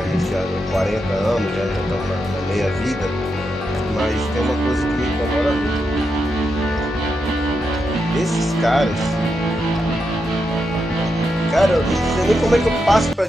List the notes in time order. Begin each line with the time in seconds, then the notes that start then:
Already playing: E5
0.04 F#1 F#2 F#3 A3 C#4 F#4 A4 F#5 C#6
0.38 F#3 A3 C#4 F#4
0.71 C#4
1.03 F#1 F#3 A3 C#4 F#4 C#5
1.36 F#3 A3 C#4 F#4 B4
1.69 F#1 E3 F#3 A3 C#4 F#4
2.01 F#1 F#2 F#3 A3 C#4 F#4
2.34 F#3 A3 C#4 F#4
2.67 C#4 B4
3.00 F#1 F#3 A3 C#4 F#4
3.33 F#3 A3 C#4 F#4 B4
3.66 F#1 E3 F#3 A3 C#4 F#4 C#5
3.99 D2 D3 A3 D4 F#4 A5
4.32 D3 A3 D4 F#4
4.65 D4
4.98 D2 D3 A3 D4 F#4 B4
5.32 D3 A3 D4 F#4 A4
5.64 D2 D3 A3 D4 F#4
5.96 D2 D3 A3 D4
6.00 F#4
6.31 D3 A3 D4 F#4
6.62 D4 B4
6.95 D2 D3 A3 D4 F#4
7.28 D3 A3 D4 F#4 B4
7.61 D2 D3 A3 D4 F#4 C#5
7.93 A1 A2 E3 A3 C#4 E4 E5 G#5 C#6
8.28 A2 E3 A3 C#4 E4
8.59 C#4
8.92 A1 A2 E3 A3 C#4 E4 C#5
9.25 A2 E3 A3 C#4 E4 B4
9.58 A1 A2 E3 A3 C#4 E4
9.91 A1 A2 E3 A3 C#4 E4
10.24 A2 E3 A3 C#4 E4
10.57 C#4 B4
10.90 A1 A2 E3 A3 C#4 E4
11.22 A2 E3 A3 C#4 E4 B4
11.56 F#1 A2 E3 A3 C#4 E4 C#5
11.89 E1 E3 G#3 B3 E4 B4 E5 G#5 E6
12.22 G#3 B3 D4 E4
12.55 E3 G#3 B3 E4
12.87 E1 E3 G#3 B3 D4 E4 C#5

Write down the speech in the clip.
a gente já é 40 anos, já, estamos na, na meia vida, mas tem uma coisa que me incomoda muito. Esses caras, cara, eu não sei nem como é que eu passo para